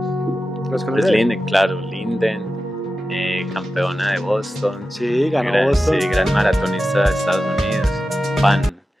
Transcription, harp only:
Already playing: F#3 A#3 C#4
0.08 C#3
0.21 C#4
0.34 C#3
0.61 C#3
0.74 F#3
0.87 C#4
1.00 A#3
1.14 C#3
1.27 C#4
1.40 C#3
1.66 C#3
1.79 F#3
1.93 C#4
2.06 A#3
2.19 C#3
2.32 C#4
2.45 C#3
2.72 C#3
2.85 F#3
2.98 C#4
3.11 A#3
3.24 C#3
3.37 C#4
3.50 C#3
3.76 C#3
3.89 G#3
4.03 C#4
4.16 B3
4.29 C#3
4.42 C#4
4.55 C#3
4.81 C#3
4.95 G#3
5.08 F3
5.21 G#3
5.34 F3
5.48 B3
5.61 F4
5.87 C#3
6.00 F#3
6.13 C#4
6.27 A#3
6.40 C#3
6.53 C#4
6.66 C#3
6.92 C#3
7.05 F#3
7.18 C#4
7.32 A#3
7.45 C#3
7.58 C#4
7.71 C#3
7.97 C#3
8.10 F#3
8.24 C#4
8.36 A#3
8.50 C#3
8.63 C#4

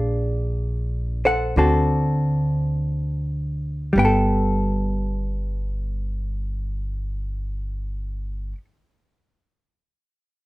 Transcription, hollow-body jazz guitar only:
Already playing: D4 G#4 D5 F5
1.25 A4 C5 F#5
1.57 D3 C4 F#4 A4
3.93 G3
3.98 B3 G5
4.05 A4

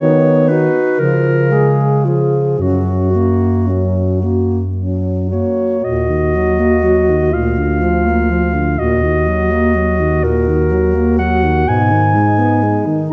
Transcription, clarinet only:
Already playing: C#5
0.49 B4
0.99 A#4
2.05 G#4
2.61 F#4
5.31 C#5
5.84 D#5
7.33 F5
8.79 D#5
10.23 A#4
11.19 F#5
11.68 G#5

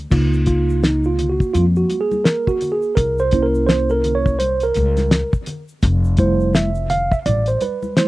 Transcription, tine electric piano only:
0.11 A#3 D#4 F4
0.47 F4
0.83 D#4
1.06 F4
1.30 F#4
1.54 F4
1.77 F#4
2.01 G#4
2.24 A#4
2.48 F#4
2.72 G#4
2.95 A#4
3.20 C5
3.32 A#3 C#4 E4
3.43 A#4
3.67 C5
3.90 A4 A#4
4.15 C#5
4.39 C5
4.63 A#4
6.18 G3 A3 E4 C5
6.55 E5
6.90 F5
7.12 E5
7.26 D5
7.48 C5
7.62 B4
7.97 G3 A3 E4 C5

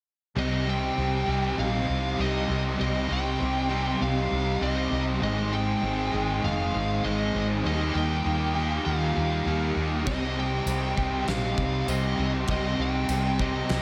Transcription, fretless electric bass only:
0.36 C2
0.97 C2
1.27 C2
1.58 A#1
1.89 C2
2.19 C2
2.49 C2
2.80 C2
3.10 C2
3.41 C2
4.01 C2
4.31 C2
4.61 C2
4.91 C2
5.21 G#1
5.83 G#1
6.13 G#1
6.44 F1
6.75 G#1
7.04 G#1
7.34 G#1
7.65 D#2
7.95 D#2
8.25 D#2
8.86 D#2
9.16 D#2
9.46 D#2
9.76 D#2
10.07 C2
10.66 C2
10.97 C2
11.27 A#1
11.58 C2
11.87 C2
12.18 C2
12.48 C2
12.78 C2
13.08 C2
13.69 C2

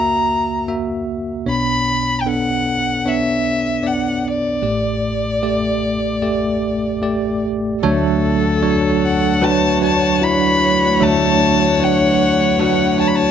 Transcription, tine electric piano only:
Already playing: C#2 C#3 A#3 F#4 E5
0.68 A#3 F#4 E5
1.46 B1 B2 B3 D4 C#5
2.26 B3 D4 A4
3.05 B3 D4 C#5
3.83 B3 D4 D5
4.62 A1 A2 A3 G4 D5
5.43 A3 G4 D5
6.22 A3 G4 D5
7.02 A3 G4 D5
7.83 D2 D3 F#3 D4 C#5
8.62 F#3 D4 C#5
9.42 F#3 D4 B4
9.82 F#3 D4 C#5
10.21 F#3 D4 E4
11.00 D2 D3 F#3 D4 E5
11.80 F#3 D4 C#5
12.59 F#3 D4 C#5
12.98 F#3 D4 C#5

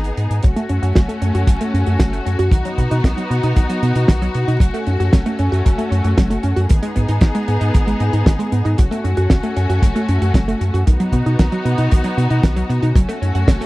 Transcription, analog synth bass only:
Already playing: G#1
0.17 G#2
0.30 G#2
0.44 F#1
0.70 F#2
0.83 F#2
0.96 F#1
1.22 F#2
1.35 F#2
1.47 F#1
1.74 F#2
1.87 F#2
2.00 F#1
2.26 F#2
2.39 F#2
2.51 B1
2.78 B2
2.91 B2
3.04 B1
3.30 B2
3.43 B2
3.57 B1
3.83 B2
3.96 B2
4.09 B1
4.35 B2
4.48 B2
4.60 F#1
4.87 F#2
5.00 F#2
5.13 F#1
5.39 F#2
5.52 F#2
5.66 F#1
5.91 F#2
6.04 F#2
6.18 F#1
6.44 F#2
6.57 F#2
6.71 G#1
6.97 G#2
7.09 G#2
7.21 G#1
7.48 G#2
7.61 G#2
7.75 G#1
8.00 G#2
8.13 G#2
8.26 G#1
8.52 G#2
8.65 G#2
8.79 F#1
9.04 F#2
9.18 F#2
9.31 F#1
9.57 F#2
9.70 F#2
9.82 F#1
10.09 F#2
10.22 F#2
10.34 F#1
10.61 F#2
10.74 F#2
10.87 B1
11.12 B2
11.26 B2
11.39 B1
11.65 B2
11.78 B2
11.92 B1
12.17 B2
12.31 B2
12.44 B1
12.70 B2
12.83 B2
12.95 F#1
13.22 F#2
13.35 F#2
13.48 F#1

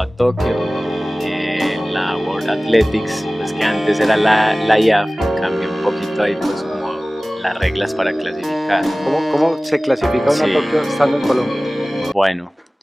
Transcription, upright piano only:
Already playing: D4 F4 G#4 A#4
0.37 D#4 G4 A4 C5
5.18 F4 G4 A#4 C#5
10.01 F4 G#4 C5 D5

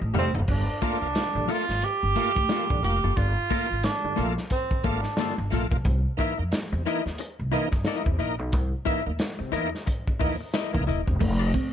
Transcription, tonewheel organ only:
0.14 G3 A3 D#4
0.35 A3 D#4
0.49 G2 D3
0.82 A3 A#3 F4
1.02 A#3 F4
1.15 A#3 F4
1.36 G2 D3
1.48 A3 A#3 F4
2.16 A3 A#3 F4
2.50 A#3 F4
2.70 G2 D3
2.83 A#3 F4
3.16 G2 D3
3.50 A3 A#3 F4
3.70 A#3 F4
3.83 A#3 F4
4.04 G2 D3
4.16 A3 A#3 F4
4.84 A3 A#3 F4
5.17 G2 D3
5.50 A3 A#3 F4
5.71 A#3 F4
5.84 C3
6.17 E3 A#3 D#4
6.38 A#3 D#4
6.51 A#3 D#4
6.72 C3
6.85 E3 A#3 D#4
7.52 E3 A#3 D#4
7.86 A#3 D#4
8.06 C3
8.19 A#3 D#4
8.53 C3
8.86 E3 A#3 D#4
9.06 A#3 D#4
9.19 A#3 D#4
9.40 C3
9.53 E3 A#3 D#4
10.20 E3 A#3 D#4
10.73 E3 A#3 D#4
11.07 C3

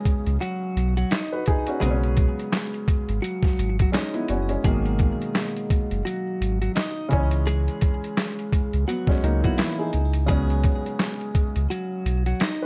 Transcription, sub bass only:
0.27 C#2
0.76 B1
1.82 B1
3.09 G#1
3.59 G#1
4.29 F#1
4.64 G#1
5.91 F#1
6.41 G#1
7.13 C#2
8.74 C#2
9.23 C#2
9.94 C#2
11.56 C#2
12.05 B1

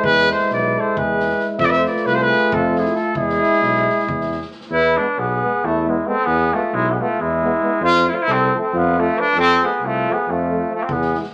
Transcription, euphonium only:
Already playing: G#3
1.58 A3
3.15 G#3
4.97 G#3
5.43 G#3
5.86 G#3
6.06 G#3
6.52 G#3
6.97 G#3
7.42 G#3
7.61 G#3
8.07 F3
8.53 F3
8.96 F3
9.15 F3
9.60 F3
10.07 F3
10.50 F3
10.67 F3
11.15 E3

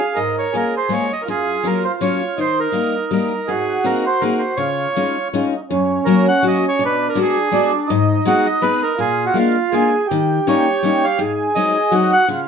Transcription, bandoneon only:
Already playing: F5
0.16 D#5
0.39 C#5
0.56 A#4
0.77 C5
0.93 C#5
1.13 D#5
1.22 A#4
1.30 G#4
1.67 A#4
1.84 C5
2.02 C#5
2.40 C5
2.60 A#4
3.12 A#4
3.48 G#4
3.85 A#4
4.06 C5
4.21 A#4
4.39 C5
4.56 C#5
6.05 A#4
6.28 F#5
6.47 D#5
6.68 C#5
6.85 B4
7.09 A#4
7.22 G#4
8.27 F#4
8.46 D#5
8.62 B4
8.83 A#4
9.00 G#4
9.26 F#4
9.38 F4
10.48 C#5
11.04 F5
11.55 D#5
12.13 F#5

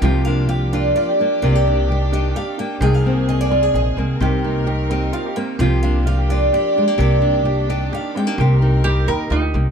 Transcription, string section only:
0.03 F3 A#3 G4
1.42 D#3 D4
2.82 C3 A#3 G#4
4.18 D#3 C4 A#4
5.57 F3 A#3 G4
6.97 D#3 D4
8.36 C4 A#4

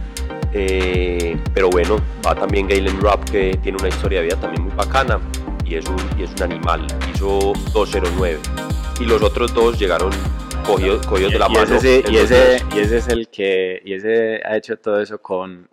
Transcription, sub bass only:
0.17 C2
0.56 C2
0.94 C2
1.33 G1
1.72 C2
2.24 C2
2.63 C2
3.01 C2
3.40 G1
3.79 C2
4.30 C2
4.70 C2
5.08 C2
5.47 G1
5.86 C2
6.37 C2
6.76 C2
7.15 C2
7.54 G1
7.92 C2
8.44 C2
8.83 C2
9.22 C2
9.61 G1
9.99 C2
10.51 C2
10.90 C2
11.29 C2
11.68 G1
12.06 C2
12.58 C2
12.97 C2

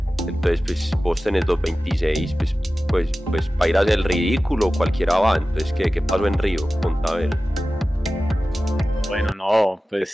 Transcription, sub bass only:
Already playing: D2
0.31 D2
0.68 D2
1.05 A1
1.30 D2
1.54 D2
1.91 D2
2.28 D2
2.65 D2
3.02 A1
3.26 D2
3.51 D2
3.88 D2
4.25 D2
4.61 D2
4.98 A1
5.23 D2
5.48 D2
5.84 D2
6.21 D2
6.58 D2
6.95 A1
7.20 D2
7.44 D2
7.81 D2
8.18 D2
8.55 D2
8.92 A1
9.16 D2

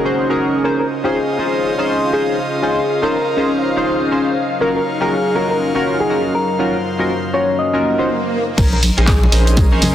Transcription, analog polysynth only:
0.05 C#4 D#4 F#4 G#4 C5
0.29 C#4 D#4 F#4 G#4 A#4
0.64 C#4 D#4 F4 G#4 C5
1.04 C#4 D#4 F4 G#4 C5
1.38 C#4 D#4 F4 G#4 C5
1.78 C#4 D#4 F4 G#4 C5
2.13 C#4 D#4 F4 G#4 C5
2.62 C#4 D#4 F4 G#4 C5
3.02 C#4 D#4 F4 G#4 C5
3.37 C#4 D#4 F4 G#4 C5
3.77 C#4 D#4 F4 G#4 C5
4.11 C#4 D#4 F4 G#4 C5
4.61 C#4 D#4 F4 F#4 A#4
5.00 C#4 D#4 F4 F#4 A#4
5.35 C#4 D#4 F4 F#4 A#4
5.75 C#4 D#4 F4 F#4 A#4
6.09 C#4 D#4 F4 F#4 A#4
6.59 C#4 D#4 F4 F#4 A#4
6.99 C#4 D#4 F4 F#4 A#4
7.33 C#4 D#4 F4 F#4 A#4
7.73 C#4 D#4 F4 F#4 A#4
7.98 C#4 D#4 F4 F#4 C5
8.57 C#4 D#4 G#4 A#4 C5
8.97 C#4 D#4 G#4 A#4 C5
9.32 C#4 D#4 G#4 A#4 C5
9.72 C#4 D#4 G#4 A#4 C5

